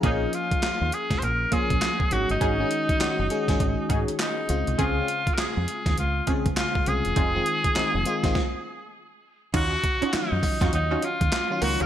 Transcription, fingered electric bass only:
X:1
M:4/4
L:1/16
Q:"Swing 16ths" 1/4=101
K:Ebdor
V:1 name="Fingered electric bass" clef=bass
B,,,2 z3 E,, z D,, B,,,2 z B,,, z2 A,,, =G,,, | A,,,2 z3 G,,, z A,,, A,,, z A,, z3 D,, C,, | D,,2 z3 F,, z E,, D,,2 z D,, z2 C,, =E,,, | F,,,2 z3 F,,, z A,,, z8 |
E,,2 z3 G,, z F,, E,,2 z E,, z2 D,, =D,, |]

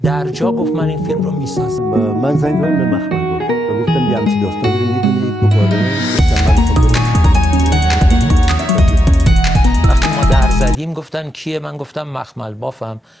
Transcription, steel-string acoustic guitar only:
X:1
M:4/4
L:1/16
Q:1/4=156
K:Ebphr
V:1 name="Steel-string acoustic guitar"
G3 A B4 A3 B A4 | G4 G4- G F2 E4- E | G3 ^G B4 G3 B G4 | G4 G4- G F2 E4- E |
g3 a b4 a3 b a4 | g4 g4- g f2 e4- e | g3 ^g b4 g3 b g4 |]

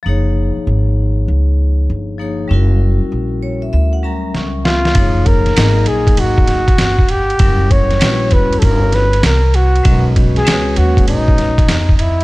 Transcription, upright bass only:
X:1
M:4/4
L:1/16
Q:"Swing 16ths" 1/4=98
K:F#
V:1 name="Upright bass" clef=bass
F,,,3 z G,,,4 C,,4 =G,,,4 | F,,,3 z A,,,4 =D,,4 C,,4 | F,,,4 G,,,2 A,,,2 G,,,4 =G,,,4 | F,,,4 A,,,2 F,,,2 =G,,,4 ^B,,,4 |
B,,,4 C,,2 D,,2 A,,,4 E,,4 |]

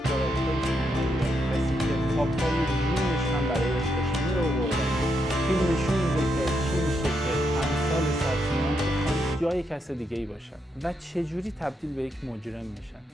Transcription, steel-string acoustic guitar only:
X:1
M:4/4
L:1/8
Q:1/4=103
K:C
V:1 name="Steel-string acoustic guitar"
[C,E,G,CEA] [G,CEA] [C,E,G,CEA] [G,CEA] [G,CEA] [G,CEA] [C,E,G,CEA] [G,CEA] | [B,DGB] [DGB] [B,DGB] [DGB] [B,DGB] [DGB] [B,DGB] [DGB] | [C,E,G,CEA] [G,CEA] [C,E,G,CEA] [G,CEA] [G,CEA] [G,CEA] [C,E,G,CEA] [G,CEA] | [D,A,DFA] [DFA] [D,A,DFA] [DFA] [G,DGB] [DGB] [G,DGB] [C,E,G,CEA] |
z8 |]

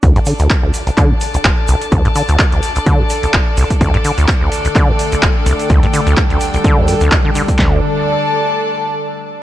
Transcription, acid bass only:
X:1
M:4/4
L:1/16
Q:"Swing 16ths" 1/4=127
K:Cdor
V:1 name="Acid bass" clef=bass
D,, G,, D, D,, z D,, z C,, D, D,, z C,, D,,, z C,, z | D,, G,, D, D,, z D,, z C,, D, D,, z C,, D,,, z C,, z | D,, G,, D, D,, z D,, z C,, D, D,, z C,, D,,, z C,, z | D,, G,, D, D,, z D,, z C,, D, D,, G,, D,, z D, D, z |
D,,2 z12 z2 |]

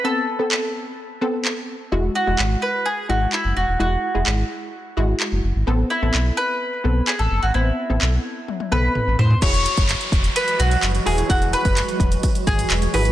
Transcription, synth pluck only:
X:1
M:4/4
L:1/16
Q:1/4=128
K:E
V:1 name="Synth pluck"
[B,=CA]2 z [B,CA]6 z [B,CA]4- [B,CA] z | [G,EF]2 z [G,EF]6 z [G,EF]4- [G,EF] z | [G,EF]2 z [G,EG]6 z [G,EF]4- [G,EF] z | [B,=CA]2 z [B,CA]6 z [B,CA]4- [B,CA] z |
[B,=C=c]2 z [B,CA]6 z [B,CA]4- [B,CA] z | [EFG]6 z8 [EFG]2 | [EFG]6 z8 [EFG]2 |]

